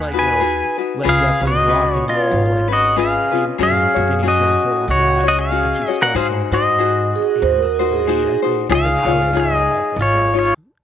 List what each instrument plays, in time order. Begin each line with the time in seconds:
Already playing: upright bass D#2, ukulele D#4 F#4 G#4 B4
0.13 ukulele D#4 F#4 B4
0.19 pedal steel guitar B4 G#5
0.40 ukulele D#4 F#4 G#4 B4
0.78 ukulele D#4 F#4 B4
1.03 upright bass C#2, ukulele C#4 F4 G#4 B4
1.09 pedal steel guitar G#4 F5
1.40 upright bass C#2, ukulele C#4 B4
1.47 pedal steel guitar F#4 D#5
1.67 ukulele C#4 G#4 B4
1.96 pedal steel guitar C#5
2.09 pedal steel guitar F4 C#5
2.31 upright bass G#1
2.68 ukulele C#4 B4
2.72 pedal steel guitar F#4 D#5
2.96 ukulele C#4 F4 G#4 B4, pedal steel guitar G#4 F5
3.31 ukulele C#4 F4 B4
3.58 upright bass F#2, ukulele C#4 F#4 G#4 C#5
3.63 pedal steel guitar G#4 F5
3.94 upright bass F#2, ukulele C#4 F#4 C#5
4.23 ukulele C#4 F#4 G#4 C#5
4.28 pedal steel guitar F#4 D#5
4.88 upright bass C#2, pedal steel guitar F#4 C#5
5.24 ukulele C#4 F#4 C#5
5.28 pedal steel guitar F#4 D#5
5.39 pedal steel guitar G#4 F5
5.51 ukulele C#4 F#4 G#4 C#5
5.88 ukulele C#4 F#4 C#5, pedal steel guitar D#5
6.02 pedal steel guitar A#4 F#5
6.15 upright bass G#2, ukulele D#4 F#4 G#4 C5, pedal steel guitar G#4 F5
6.51 upright bass G#2, ukulele D#4 F#4 C5, pedal steel guitar F#4 D#5
6.78 ukulele D#4 F#4 G#4 C5
7.15 vibraphone G#4
7.42 upright bass D#2, vibraphone C5
7.58 vibraphone A#4
7.79 ukulele D#4 F#4 C5
7.92 vibraphone G#4
8.07 ukulele D#4 F#4 G#4 C5
8.42 ukulele D#4 F#4 C5
8.69 upright bass C#2, ukulele D#4 F4 G#4 C#5, pedal steel guitar G#4
8.75 pedal steel guitar F5
9.05 upright bass C#2, ukulele D#4 F4 C#5
9.33 ukulele D#4 F4 G#4 C#5, pedal steel guitar G#4
9.40 pedal steel guitar D#5
9.96 upright bass G#1
10.01 pedal steel guitar F4 C#5
10.34 ukulele D#4 F4 C#5
10.39 pedal steel guitar F4 C#5